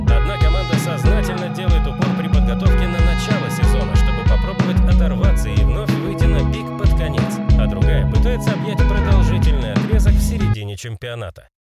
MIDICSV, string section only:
0, 0, Header, 1, 2, 480
1, 0, Start_track
1, 0, Tempo, 645161
1, 55, Time_signature, 4, 2, 24, 8
1, 7842, End_track
2, 0, Start_track
2, 0, Title_t, "String section"
2, 0, Program_c, 0, 48
2, 60, Note_on_c, 0, 87, 91
2, 61, Note_on_c, 0, 78, 76
2, 61, Note_on_c, 0, 80, 80
2, 62, Note_on_c, 0, 71, 82
2, 1959, Note_off_c, 0, 80, 0
2, 1974, Note_on_c, 0, 82, 80
2, 3868, Note_off_c, 0, 78, 0
2, 3868, Note_off_c, 0, 87, 0
2, 3875, Note_off_c, 0, 82, 0
2, 3898, Note_on_c, 0, 85, 88
2, 3899, Note_on_c, 0, 76, 80
2, 3899, Note_on_c, 0, 80, 77
2, 5798, Note_off_c, 0, 85, 0
2, 5814, Note_on_c, 0, 83, 96
2, 7707, Note_off_c, 0, 76, 0
2, 7707, Note_off_c, 0, 80, 0
2, 7709, Note_off_c, 0, 71, 0
2, 7715, Note_off_c, 0, 83, 0
2, 7842, End_track
0, 0, End_of_file